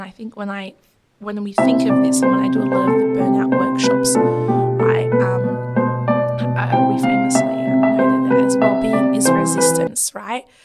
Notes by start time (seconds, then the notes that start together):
1.58 C3 C4 E4 E5
1.90 C3 D5
2.23 C3 C5
2.55 C3
2.72 C5
2.87 C3 A4
3.20 C3 G4
3.52 C3 C5
3.83 C3 B4
4.15 B2 D4 F4 A4
4.48 B2 G4
4.79 B2 A4
5.12 B2 B4
5.44 B2
5.76 B2 C5
6.08 B2 D5
6.40 B2
6.72 C3 C4 E4 G5
7.03 C3 F5
7.35 C3 E5
7.67 C3
7.83 E5
7.99 C3 C5
8.30 C3 B4
8.62 C3 E5
8.93 C3 D5
9.25 E3 C4 E4 C5
9.58 E3 B4